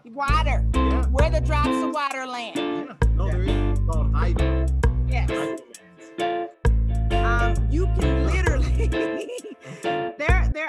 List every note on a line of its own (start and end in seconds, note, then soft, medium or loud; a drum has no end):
0.28 0.70 A1 loud
0.28 closed hi-hat medium
0.74 1.16 C2 medium
0.74 0.96 C4 medium
0.74 0.97 E4 medium
0.74 0.97 A4 medium
0.74 0.97 C5 medium
0.74 closed hi-hat medium
1.03 closed hi-hat soft
1.18 1.61 B1 medium
1.18 kick loud
1.18 cross-stick loud
1.18 closed hi-hat medium
1.48 closed hi-hat soft
1.64 1.87 C4 medium
1.64 1.88 E4 medium
1.64 1.88 A4 medium
1.64 1.88 C5 medium
1.64 closed hi-hat medium
1.94 closed hi-hat medium
2.11 closed hi-hat medium
2.55 2.78 D4 medium
2.55 2.78 F4 medium
2.55 2.79 A4 medium
2.55 2.79 D5 medium
2.55 closed hi-hat medium
3.02 3.43 A1 medium
3.02 kick loud
3.02 cross-stick medium
3.02 closed hi-hat medium
3.32 closed hi-hat medium
3.46 3.89 G1 medium
3.46 3.69 D4 medium
3.46 3.70 F4 medium
3.46 3.70 A4 medium
3.46 3.70 D5 medium
3.46 open hi-hat medium
3.76 closed hi-hat medium
3.93 4.35 A1 medium
3.93 closed hi-hat medium
4.22 cross-stick medium
4.38 4.80 C2 medium
4.38 4.60 E4 medium
4.38 4.61 A4 medium
4.38 4.61 C5 medium
4.38 4.61 E5 medium
4.38 closed hi-hat medium
4.68 closed hi-hat soft
4.83 5.25 B1 medium
4.83 kick loud
4.83 cross-stick loud
4.83 closed hi-hat medium
5.12 closed hi-hat soft
5.28 5.51 E4 medium
5.28 5.52 A4 medium
5.28 5.52 C5 medium
5.28 5.52 E5 medium
5.28 closed hi-hat medium
5.58 closed hi-hat medium
5.75 closed hi-hat medium
6.18 6.42 F4 medium
6.18 6.42 A4 medium
6.18 6.42 D5 medium
6.18 6.43 F5 medium
6.18 closed hi-hat medium
6.65 7.07 A1 medium
6.65 kick loud
6.65 cross-stick loud
6.65 closed hi-hat medium
6.95 closed hi-hat soft
7.11 7.53 G1 medium
7.11 7.33 F4 medium
7.11 7.33 A4 medium
7.11 7.34 D5 medium
7.11 7.34 F5 medium
7.11 open hi-hat medium
7.39 7.50 F4 medium
7.39 7.50 A4 medium
7.39 7.50 D5 medium
7.39 7.49 F5 medium
7.39 closed hi-hat soft
7.55 7.98 A1 medium
7.55 closed hi-hat medium
8.02 8.44 C2 medium
8.02 8.24 E4 medium
8.02 8.24 A4 medium
8.02 8.25 C5 medium
8.02 8.25 E5 medium
8.02 closed hi-hat medium
8.31 closed hi-hat soft
8.46 8.89 B1 medium
8.46 kick loud
8.46 cross-stick loud
8.46 closed hi-hat medium
8.75 closed hi-hat soft
8.92 9.15 E4 medium
8.92 9.15 A4 medium
8.92 9.16 C5 medium
8.92 9.16 E5 medium
8.92 closed hi-hat medium
9.21 closed hi-hat medium
9.38 closed hi-hat medium
9.83 10.06 F4 medium
9.83 10.07 A4 medium
9.83 10.07 D5 medium
9.83 10.07 F5 medium
9.83 closed hi-hat medium
10.29 10.52 A1 medium
10.29 kick loud
10.29 cross-stick loud
10.29 closed hi-hat medium